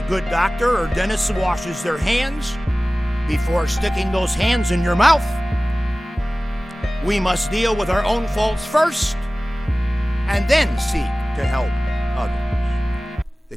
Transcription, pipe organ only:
0.00 6.14 D#3 medium
0.00 2.64 G3 medium
0.00 2.63 A#3 medium
0.00 2.64 G4 medium
2.67 6.14 G#3 medium
2.67 13.14 A#3 medium
2.67 6.14 F4 medium
6.18 13.22 D#3 medium
6.18 9.64 G3 medium
6.18 9.64 G4 medium
9.68 13.15 G#3 medium
9.68 13.15 F4 medium
13.18 13.22 G3 medium
13.18 13.22 A#3 medium
13.18 13.22 G4 medium

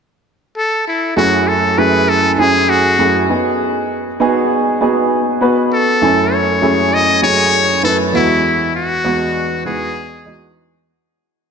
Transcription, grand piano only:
1.16 1.62 F#2 medium
1.16 1.62 A3 medium
1.16 1.62 C#4 medium
1.16 1.63 E4 medium
1.16 1.63 G#4 medium
1.77 2.23 F#2 medium
1.77 2.23 A3 medium
1.77 2.23 C#4 medium
1.77 2.23 E4 medium
1.77 2.24 G#4 medium
2.38 2.84 F#2 medium
2.38 2.84 A3 medium
2.38 2.84 C#4 medium
2.38 2.84 E4 medium
2.38 2.84 G#4 medium
2.98 3.29 F#2 medium
2.98 3.29 A3 medium
2.98 3.29 C#4 medium
2.98 3.29 E4 medium
2.98 3.29 G#4 medium
3.29 4.06 B3 medium
3.29 4.06 D#4 medium
3.29 4.06 F#4 medium
3.29 4.06 G#4 medium
4.20 4.66 B3 loud
4.20 4.66 D#4 medium
4.20 4.66 F#4 medium
4.20 4.66 G#4 loud
4.81 5.26 B3 medium
4.81 5.27 D#4 medium
4.81 5.27 F#4 medium
4.81 5.27 G#4 medium
5.41 5.87 B3 medium
5.41 5.87 D#4 medium
5.41 5.87 F#4 medium
5.41 5.87 B4 medium
6.01 6.47 F#2 medium
6.01 6.47 A3 medium
6.01 6.48 C#4 medium
6.01 6.48 E4 medium
6.01 6.48 G#5 medium
6.62 7.08 F#2 medium
6.62 7.08 A3 medium
6.62 7.08 C#4 medium
6.62 7.08 E4 medium
6.62 7.08 G#4 medium
7.22 7.68 F#2 medium
7.22 7.68 A3 medium
7.22 7.68 C#4 medium
7.22 7.69 E4 medium
7.22 7.69 G#4 medium
7.83 8.13 F#2 medium
7.83 8.14 A3 medium
7.83 8.14 C#4 medium
7.83 8.14 E4 medium
7.83 8.14 B4 medium
8.13 8.90 E2 medium
8.13 8.22 F#3 medium
8.13 8.90 B3 medium
8.13 8.91 F#4 medium
8.13 8.90 D#5 medium
8.19 8.93 G#3 medium
9.04 9.50 E2 medium
9.04 9.50 G#3 medium
9.04 9.51 B3 medium
9.04 9.51 D#4 medium
9.04 9.51 F#4 medium
9.65 10.11 E2 medium
9.65 10.11 G#3 medium
9.65 10.11 B3 medium
9.65 10.11 D#4 medium
9.65 10.12 F#4 medium
10.25 10.71 E2 medium
10.25 10.72 G#3 medium
10.25 10.72 B3 medium
10.25 10.72 D#4 medium
10.25 10.72 F#4 medium

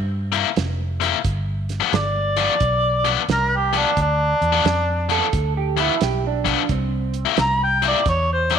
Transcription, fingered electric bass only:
0.00 0.43 G2 medium
0.57 1.12 F1 medium
1.25 1.80 G1 medium
1.93 2.48 G1 medium
2.61 3.16 B1 medium
3.28 3.84 C2 medium
3.97 4.33 D2 medium
4.41 4.61 E2 medium
4.65 5.20 F2 medium
5.33 5.88 D2 medium
6.02 6.57 B1 medium
6.69 7.25 C2 medium
7.38 7.93 C2 medium
8.06 8.59 E2 medium

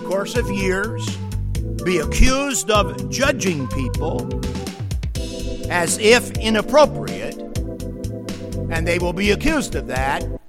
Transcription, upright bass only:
0.36 0.46 A1 loud
0.60 0.70 G1 medium
0.84 1.08 A2 medium
1.08 1.28 G2 medium
1.32 1.55 G1 medium
1.55 1.75 A1 medium
2.04 2.24 D2 medium
2.75 2.85 A1 loud
3.00 3.10 G1 medium
3.24 3.47 A2 medium
3.47 3.68 G2 medium
3.72 3.95 G1 loud
3.95 4.15 A1 medium
4.44 4.64 E2 medium
5.15 5.26 A1 medium
5.40 5.50 G1 medium
5.64 5.87 A2 medium
5.87 6.08 G2 medium
6.12 6.35 G1 medium
6.35 6.55 A1 medium
6.83 7.04 D2 medium
7.56 7.66 A1 medium
7.79 7.90 G1 medium
8.03 8.28 A2 medium
8.28 8.48 G2 medium
8.52 8.76 G1 medium
8.76 8.96 A1 medium
9.24 9.44 D2 medium
9.97 10.07 A1 medium
10.20 10.30 G1 medium

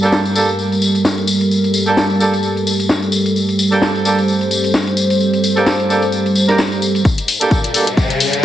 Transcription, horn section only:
0.03 0.20 A#3 medium
0.03 0.20 D4 medium
0.03 0.20 G4 medium
0.03 0.20 A4 medium
0.36 0.49 A#3 medium
0.36 0.49 D4 medium
0.36 0.49 G4 medium
0.36 0.49 A4 medium
1.87 2.05 A#3 medium
1.87 2.05 D4 medium
1.87 2.05 G4 medium
1.87 2.05 A4 medium
2.20 2.33 A#3 medium
2.20 2.33 D4 medium
2.20 2.33 G4 medium
2.20 2.33 A4 medium
3.72 3.90 A#3 medium
3.72 3.90 D4 medium
3.72 3.90 G4 medium
3.72 3.90 A4 medium
4.05 4.18 A#3 medium
4.05 4.18 D4 medium
4.05 4.18 G4 medium
4.05 4.18 A4 medium
5.57 5.74 A#3 medium
5.57 5.74 D4 medium
5.57 5.74 G4 medium
5.57 5.74 A4 loud
5.90 6.03 A#3 medium
5.90 6.03 D4 medium
5.90 6.03 G4 medium
5.90 6.03 A4 medium
6.49 6.59 A#3 medium
6.49 6.59 D4 medium
6.49 6.59 G4 medium
6.49 6.59 A#4 medium
7.41 7.59 A#3 medium
7.41 7.59 D4 medium
7.41 7.59 G4 medium
7.41 7.59 A4 medium
7.74 7.87 A#3 medium
7.74 7.87 D4 medium
7.74 7.87 G4 medium
7.74 7.87 A4 medium

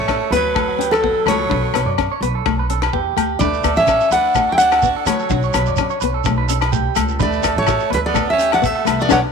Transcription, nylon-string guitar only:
0.09 0.23 C#4 medium
0.33 0.47 B3 medium
0.55 0.69 A3 medium
0.79 0.93 C#4 medium
1.04 1.17 B3 medium
1.27 1.41 A3 medium
1.50 1.64 D4 medium
1.75 1.89 B3 medium
1.98 2.12 C#4 medium
2.23 2.36 B3 medium
2.46 2.60 A3 medium
2.70 2.84 C#4 medium
2.94 3.07 B3 medium
3.17 3.31 A3 medium
3.41 3.55 D4 medium
3.65 3.78 B3 medium
3.89 4.02 C#4 medium
4.12 muted nylon-string guitar stroke medium
4.37 4.50 A3 medium
4.60 4.74 C#4 medium
4.84 4.97 B3 medium
5.08 5.21 A3 medium
5.31 5.45 D4 medium
5.56 5.69 B3 medium
5.81 5.94 C#4 medium
6.04 6.17 B3 medium
6.28 6.41 A3 medium
6.50 6.64 C#4 medium
6.73 6.87 A3 medium
6.96 7.10 A3 medium
7.20 7.34 D4 medium
7.43 7.57 B3 medium
7.68 7.82 F#4 medium
7.90 8.05 B3 medium
8.14 8.29 A3 medium
8.38 8.53 C#4 medium
8.62 8.76 B3 medium
8.85 9.00 A3 medium
9.09 9.18 B3 loud
9.09 9.18 C#4 loud
9.09 9.18 D4 loud

